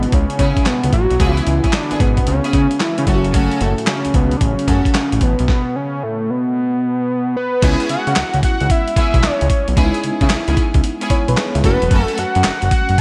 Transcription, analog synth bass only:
0.13 0.26 C#2 loud
0.39 0.53 C#3 loud
0.84 0.91 C#2 medium
0.93 1.07 A1 loud
1.11 1.18 B1 medium
1.20 1.41 C#2 loud
1.47 1.60 C#2 loud
1.91 1.95 G#1 soft
2.00 2.21 G#1 medium
2.28 2.41 C#2 medium
2.54 2.67 C#3 medium
2.99 3.05 C#3 medium
3.07 3.49 F#1 medium
3.61 3.75 F#1 loud
4.06 4.09 C#2 soft
4.14 4.35 C#2 medium
4.41 4.55 A1 medium
4.68 4.81 F#2 medium
5.13 5.20 A1 medium
5.21 5.35 A1 medium
5.40 5.47 B1 loud
7.63 7.76 C#2 loud
7.90 7.97 C#3 soft
8.07 8.14 C#3 medium
8.17 8.24 C#2 soft
8.34 8.41 C#2 loud
8.61 8.68 C#2 medium
8.97 9.04 B1 soft
9.14 9.21 B1 loud
9.42 9.49 C#2 loud
9.68 9.75 B1 medium
9.77 9.91 C#2 loud
10.04 10.11 C#3 soft
10.21 10.28 C#3 medium
10.31 10.38 C#2 soft
10.48 10.55 C#2 loud
10.75 10.82 C#2 medium
11.11 11.18 B1 soft
11.29 11.36 B1 medium
11.55 11.62 C#2 medium
11.64 11.78 F#1 loud
11.82 11.89 E1 medium
11.91 12.05 F#1 loud
12.19 12.25 F#2 medium
12.36 12.43 F#2 loud
12.45 12.52 F#1 soft
12.63 12.70 F#1 medium
12.90 12.97 F#1 loud

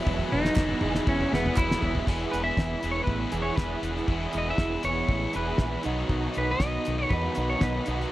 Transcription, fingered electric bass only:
0.07 0.22 E1 loud
0.33 0.48 E1 medium
0.57 0.72 E1 medium
0.83 0.98 E1 medium
1.07 1.23 E1 medium
1.32 1.48 E1 medium
1.58 1.73 E1 medium
1.83 1.98 E1 medium
2.08 2.24 E1 medium
2.33 2.50 E1 medium
2.58 2.74 E1 medium
2.84 3.00 E1 medium
3.08 3.24 A1 medium
3.32 3.49 E1 medium
3.58 3.74 E1 medium
3.82 3.99 E1 medium
4.09 4.25 E1 medium
4.34 4.51 E1 medium
4.59 4.75 E1 medium
4.84 5.01 E1 medium
5.08 5.25 A1 medium
5.35 5.52 E1 medium
5.59 5.76 A#1 medium
5.86 6.02 B1 medium
6.10 6.27 B1 medium
6.37 6.53 B1 medium
6.60 6.77 B1 medium
6.88 7.04 B1 medium
7.11 7.28 E2 medium
7.37 7.54 B1 medium
7.62 7.78 B1 medium
7.88 8.04 B1 medium

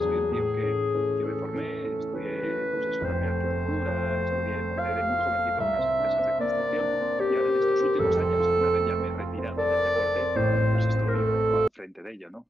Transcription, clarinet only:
0.00 0.33 G#4 medium
0.33 1.27 G#4 medium
1.25 2.14 A4 medium
2.15 3.06 B4 medium
3.04 4.80 C5 medium
4.79 5.60 F5 medium
5.60 6.39 E5 medium
6.40 7.22 D5 medium
7.20 8.01 G4 medium
7.99 9.31 A4 loud
9.58 10.38 D5 loud
10.36 11.10 C5 medium
11.08 11.17 A#4 medium
11.15 11.68 A4 loud

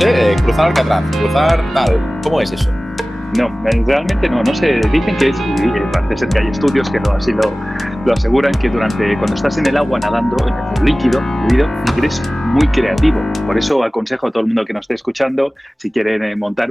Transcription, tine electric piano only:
0.00 1.80 D#3 medium
0.00 1.82 F3 medium
0.00 1.83 G#3 medium
0.00 1.84 C4 medium
0.00 1.89 C#4 medium
0.00 1.86 F4 medium
0.00 1.88 A#4 medium
1.82 4.03 F#3 medium
1.82 4.04 G#3 medium
1.87 4.05 A#3 medium
1.87 4.07 C4 medium
1.93 4.08 D#4 medium
4.04 6.25 F#3 medium
4.04 6.26 G#3 medium
4.10 6.28 A#3 medium
4.10 6.29 C4 medium
4.15 4.19 C#4 medium
4.22 6.34 D#4 medium
6.26 8.47 F#3 medium
6.26 8.49 G#3 medium
6.32 8.50 A#3 medium
6.32 8.51 C#4 medium
6.37 8.53 D#4 medium
8.49 10.69 F#3 medium
8.49 10.70 G#3 medium
8.54 10.72 A#3 medium
8.54 10.74 C#4 medium
8.60 10.75 F#4 medium
10.03 10.37 A#5 medium
10.39 10.74 F#5 medium
10.71 12.92 G#3 medium
10.71 12.93 A#3 medium
10.77 12.94 C4 medium
10.77 12.96 C#4 medium
10.82 10.86 D#4 medium
10.89 13.00 F4 medium
12.93 13.69 G#3 medium
12.93 13.69 A#3 medium
12.99 13.69 C4 medium
12.99 13.69 D#4 medium
13.04 13.69 F#4 medium

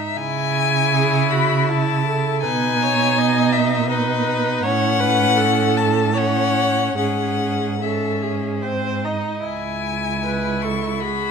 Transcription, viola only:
0.00 0.16 D#4 medium
0.94 1.28 G#4 medium
1.31 1.71 F#4 medium
1.70 2.06 E4 medium
2.07 2.45 A4 medium
2.43 2.84 B4 medium
2.82 3.20 C#5 medium
3.19 3.89 D#5 medium
3.90 4.65 B4 medium
4.63 5.01 C#5 medium
5.00 5.38 B4 medium
5.37 6.15 A4 medium
6.14 6.98 C#5 medium
6.98 7.72 G#4 medium
7.81 8.23 A4 medium
8.22 8.64 G#4 medium
8.62 9.07 C5 medium
9.05 9.45 D#5 medium
10.24 10.66 B4 medium
10.64 11.03 A4 medium
11.01 11.31 G#4 medium

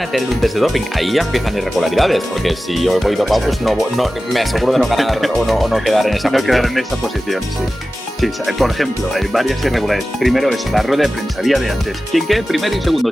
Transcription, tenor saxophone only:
0.00 0.42 A#4 loud
0.68 0.95 B4 loud
0.94 1.47 A#4 loud
1.46 1.99 B4 loud
1.98 2.75 C#5 loud
2.76 2.87 C#5 loud
3.01 3.50 A#4 loud
3.53 4.06 G#4 loud
4.05 4.30 A#4 loud
4.31 4.58 A#4 loud
4.57 4.82 G#4 loud
4.83 5.07 G#4 medium
5.09 5.62 C#5 loud
5.60 5.76 A#4 medium
5.74 6.02 F#4 medium
6.01 6.14 G#4 medium
6.13 6.52 A#4 loud
6.52 6.91 B4 loud
6.90 7.41 F#4 medium
7.68 7.83 A#4 medium
7.82 8.07 F#4 medium
8.07 8.19 G#4 medium
8.19 8.56 A#4 loud
8.59 8.98 G#4 loud
8.96 9.73 B4 loud
9.74 10.27 B4 loud
10.26 10.78 C#5 loud
10.77 11.31 G#4 loud
11.29 11.82 A#4 loud
11.81 12.34 G#4 loud
12.33 12.84 A#4 loud
12.84 13.02 A#4 loud

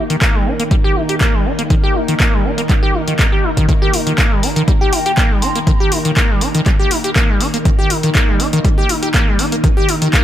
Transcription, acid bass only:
0.10 0.16 D#3 medium
0.21 0.36 A#3 medium
0.35 0.48 G3 medium
0.46 0.54 D#4 medium
0.60 0.63 A#3 medium
0.71 0.75 G3 loud
0.84 0.97 G4 loud
0.96 1.03 D#4 medium
1.09 1.16 G4 medium
1.21 1.35 A#3 medium
1.34 1.47 G3 medium
1.45 1.53 D#4 medium
1.59 1.63 A#3 medium
1.70 1.75 D#3 loud
1.83 1.97 G4 loud
1.95 2.02 D#4 medium
2.08 2.15 D#3 medium
2.20 2.35 A#3 medium
2.33 2.46 G3 medium
2.45 2.52 D#4 medium
2.58 2.62 A#3 medium
2.69 2.74 G3 loud
2.83 2.96 G4 loud
2.94 3.02 D#4 medium
3.08 3.14 D#3 medium
3.19 3.26 A#3 medium
3.32 3.45 G4 medium
3.44 3.51 D#4 loud
3.57 3.67 D#3 loud
3.68 3.73 D#3 loud
3.82 3.95 G4 loud
3.93 4.01 D#4 medium
4.07 4.13 D#3 medium
4.18 4.33 A#3 medium
4.31 4.44 G3 medium
4.43 4.50 D#4 medium
4.56 4.63 D#3 loud
4.68 4.72 G3 loud
4.81 4.94 G4 loud
4.92 5.00 D#4 medium
5.06 5.12 G4 medium
5.17 5.32 A#3 medium
5.31 5.44 G3 medium
5.42 5.50 D#4 medium
5.55 5.59 A#3 medium
5.67 5.71 D#3 loud
5.80 5.93 G4 loud
5.92 5.99 D#4 medium
6.05 6.11 D#3 medium
6.17 6.31 A#3 medium
6.30 6.43 G3 medium
6.41 6.49 D#4 medium
6.55 6.61 D#3 loud
6.66 6.71 G3 loud
6.79 6.92 G4 loud
6.91 6.98 D#4 medium
7.04 7.11 G4 medium
7.16 7.31 A#3 medium
7.29 7.42 G3 medium
7.41 7.48 D#4 medium
7.54 7.58 A#3 medium
7.65 7.70 D#3 loud
7.79 7.92 G4 loud
7.90 7.98 D#4 medium
8.03 8.10 D#3 medium
8.15 8.30 A#3 medium
8.28 8.41 G3 medium
8.40 8.47 D#4 medium
8.53 8.59 D#3 loud
8.65 8.69 G3 loud
8.78 8.91 G4 loud
8.89 8.97 D#4 medium
9.03 9.09 G4 medium
9.14 9.29 A#3 medium
9.27 9.40 G3 medium
9.39 9.46 D#4 medium
9.52 9.56 A#3 medium
9.64 9.68 D#3 loud
9.77 9.90 G4 loud
9.88 9.96 D#4 medium
10.02 10.08 D#3 medium
10.13 10.24 A#3 medium

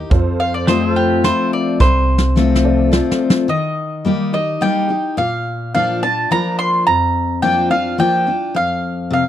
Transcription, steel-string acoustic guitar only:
0.00 0.11 D#4 soft
0.11 1.18 F2 medium
0.67 1.21 F3 medium
0.67 1.21 A3 medium
0.67 1.21 C4 loud
0.67 1.22 F4 loud
1.24 1.77 F3 medium
1.24 1.78 A3 medium
1.24 1.78 C4 medium
1.24 1.78 F4 medium
1.80 2.87 C3 medium
2.36 2.90 F3 medium
2.36 2.90 A3 medium
2.36 2.90 C4 medium
2.36 2.90 F4 loud
2.91 3.46 F3 medium
2.91 3.46 A3 medium
2.91 3.46 C4 medium
2.91 3.46 F4 medium
3.48 4.56 D#3 medium
4.05 4.32 G3 medium
4.05 4.33 A#3 medium
4.05 4.33 D#4 medium
4.05 4.32 G4 loud
4.33 4.61 D#4 medium
4.33 4.60 G4 medium
4.61 4.88 G3 medium
4.61 4.89 A#3 medium
4.61 4.89 D#4 medium
4.61 4.87 G4 medium
4.89 5.17 D#4 medium
4.89 5.16 G4 medium
5.17 6.25 A#2 medium
5.74 6.01 F3 medium
5.74 6.02 A#3 loud
5.74 6.02 D4 loud
5.74 6.01 F4 medium
6.03 6.30 D4 soft
6.03 6.30 F4 medium
6.31 6.84 F3 medium
6.31 6.84 A#3 medium
6.31 6.85 D4 loud
6.31 6.85 F4 loud
6.87 7.94 F2 medium
7.42 7.70 F3 medium
7.42 7.70 A#3 loud
7.42 7.70 D4 medium
7.42 7.69 F4 medium
7.70 7.98 D4 medium
7.70 7.98 F4 medium
7.98 8.26 F3 medium
7.98 8.26 A#3 medium
7.98 8.26 D4 medium
7.98 8.25 F4 medium
8.27 8.55 D4 medium
8.27 8.54 F4 medium
8.54 9.29 F2 medium
9.10 9.29 C3 medium

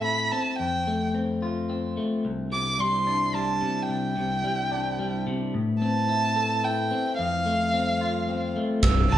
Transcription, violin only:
0.04 0.33 B5 soft
0.32 0.58 A5 soft
0.59 1.10 G5 soft
2.53 2.81 D6 soft
2.80 3.36 C6 medium
3.35 3.89 A5 soft
3.90 5.23 G5 soft
5.81 6.66 A5 medium
6.64 7.19 G5 soft
7.19 8.52 F5 medium
9.11 9.17 A5 medium

